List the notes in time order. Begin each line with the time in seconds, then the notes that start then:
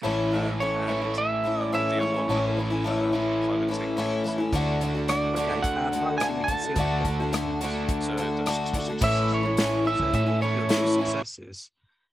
0.03 A1 A2 E3 A3 C#4 E4
0.32 E3 A3 C#4 E4
0.45 A3 C#4 E4
0.60 A2 E3 A3 C#4 E4 C#5
0.88 A2 E3 A3 C#4 E4
1.02 A3 C#4 E4
1.18 E5
1.44 E3 A3 C#4 E4
1.63 D5
1.72 A2 E3 A3 C#4 E4 E5
2.00 E3 A3 C#4 E4 C#5
2.14 C#4 E4
2.18 A3
2.29 A1 A2 E3 A3 C#4 E4
2.57 E3 A3 C#4 E4
2.70 A3 C#4 E4
2.84 A2 E3 A3 C#4 E4
3.12 E3 A3 C#4 E4
3.17 A2
3.68 E3 A3 C#4 E4
3.97 A2 E3 A3 C#4 E4
4.24 E3 A3 C#4
4.28 E4
4.38 A3 C#4 E4
4.53 D2 D3 A3 D4 F#4, kick, closed hi-hat
4.81 D3 A3 D4 F#4, closed hi-hat
4.95 D4 F#4
4.99 A3
5.08 D3 A3 D4 F#4 D5, cross-stick, closed hi-hat
5.36 D3 A3 D4 F#4, closed hi-hat
5.50 A3 D4 F#4
5.62 F#5, kick, closed hi-hat
5.92 D3 A3 D4 F#4, closed hi-hat
6.18 D3 G#5, cross-stick, closed hi-hat
6.22 A3 D4 F#4
6.44 A5
6.48 D3 A3 D4 F#4, kick, closed hi-hat
6.63 A3 D4 F#4
6.76 D2 D3 A3 D4, kick, closed hi-hat
6.80 F#4
7.04 D3 A3 D4 F#4, kick, closed hi-hat
7.20 A3 D4 F#4
7.32 D3 A3 D4 F#4, cross-stick, closed hi-hat
7.61 D3 A3 D4 F#4, closed hi-hat
7.89 kick, closed hi-hat
8.17 D3 A3 D4 F#4, closed hi-hat
8.46 D3 A3 D4 F#4, cross-stick, closed hi-hat
8.74 D3 A3 D4, kick, closed hi-hat
8.79 F#4
8.88 A3 D4 F#4
9.01 A1 A2 E3 A3 C#4 E4 E5, kick, crash
9.32 A3 C#5
9.43 A3 C#4 E4
9.57 A2 E3 A3 C#4 E4, snare, closed hi-hat
9.85 E3 A3 C#4 E4 E5
10.00 C#2, kick
10.14 A2 C#4 E5, kick, closed hi-hat
10.26 A3 C#4 E4
10.41 E3 A3 C#4 E4 C#5
10.69 A2 E3 A3 C#4 E4, snare, closed hi-hat
10.98 E3 A3 C#4 E4